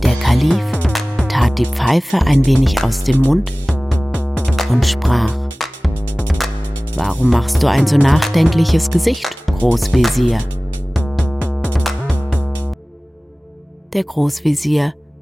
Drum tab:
CC |x-----------------------------------------------------------------------------------------------|------------------------------------------------------------------------------------------------|------------------------------------------------------------------------------------------------|------------------------------------------------------------------------------------------------|
HH |------------x-----------x-----------x---x---x---x-----------x-----------x-----------x-----------|x-----------x-----------x-----x-----x-----------x-----------x-----x-----x-----------o-----------|x-----------x-----------x-----------x---x---x---x-----------x-----------x-----------x-----------|x-----------x-----------x-----x-----x---x---x---x-----------x-----x-----x--x--x--x--o-----------|
CP |------------------------------------------------x-----------------------------------------------|------------------------------------------------x-----------------------------------------------|------------------------------------------------x-----------------------------------------------|------x-----------------------------------------x-----------------------------------------------|
BD |o-----------o-----------------------------o-----------------o-----------o-----------------------|------------------o-----------------------o-----------------------------------------------------|o-----------o-----------------------------o-----------------o-----------o-----------------------|------------------o-----------------------o-----------------------------------------------------|

CC |------------------------------------------------------------------------------------------------|------------------------------------------------------------------------------------------------|------------------------------------------------------------------------------------------------|
HH |x-----------x-----------x-----------x---x---x---x-----------x-----------x-----------x-----------|x-----------x-----------x-----x-----o-----------x-----------x-----x-----x-----------x-----------|x-----------x-----------x-----------x---x---x---x-----------x-----------x-----------x-----------|
CP |------------------------------------------------x-----------------------------------------------|------x-----------------------------------------x-----------------------------------------------|------------------------------------------------x-----------------------------------------------|
BD |o-----------o-----------------------------o-----------------o-----------o-----------------------|------------------o-----------------------o-----------------------------------------------------|o-----------o-----------------------------o-----------------o-----------o-----------------------|